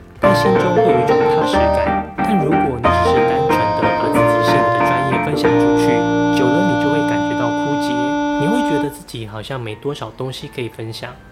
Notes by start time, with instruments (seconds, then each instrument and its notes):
0.23 upright bass A#1, hollow-body jazz guitar D3 F3 A#3 D4 A4 D5, melodica F4
0.45 melodica C4, hollow-body jazz guitar A#4
0.55 hollow-body jazz guitar D3 F3 A#3 D4 A4 C5, melodica D4
0.76 melodica A#3, hollow-body jazz guitar A4
0.88 upright bass F1, hollow-body jazz guitar D3 F3 A#3 D4 A4
1.08 honky-tonk piano A#3 C4 D4 A4, melodica C4, hollow-body jazz guitar A#4
1.20 hollow-body jazz guitar D3 F3 A#3 D4 A4
1.41 melodica D4, hollow-body jazz guitar C5
1.53 upright bass D#2, hollow-body jazz guitar D#3 G3 A#3 D4 G4 D5, melodica D#4
1.85 hollow-body jazz guitar D#3 G3 A#3 D4 G4
2.18 upright bass D2, hollow-body jazz guitar D#3 G3 A#3 D4 G4
2.39 honky-tonk piano A#3 D4 D#4 G4
2.51 upright bass D#2, hollow-body jazz guitar D#3 G3 A#3 D4 G4
2.84 upright bass F2, hollow-body jazz guitar F3 A#3 D#4 F4 A#4 D#5, melodica F4
3.05 melodica C4, hollow-body jazz guitar A#4
3.16 upright bass F1, hollow-body jazz guitar F3 A#3 D#4 F4 A#4
3.49 upright bass G1, hollow-body jazz guitar F3 A#3 D#4 F4 A#4 C5, melodica D#4
3.82 upright bass A1, hollow-body jazz guitar F3 A#3 D#4 F4 A#4 C5, melodica D#4
4.02 honky-tonk piano A#3 D4 F4 A4
4.14 upright bass A#1, hollow-body jazz guitar F3 A3 D4 F4 A#4 D5, melodica F4
4.47 hollow-body jazz guitar F3 A3 D4 F4 A#4
4.80 upright bass F1, hollow-body jazz guitar F3 A3 D4 F4 A#4
5.11 hollow-body jazz guitar F3 A3 D4 F4 A#4
5.32 honky-tonk piano A#3 D4 F4 A4
5.43 upright bass A#1, honky-tonk piano A#2 F3 C4 D4, hollow-body jazz guitar A#2 F3 D4 F4 A#4, melodica D4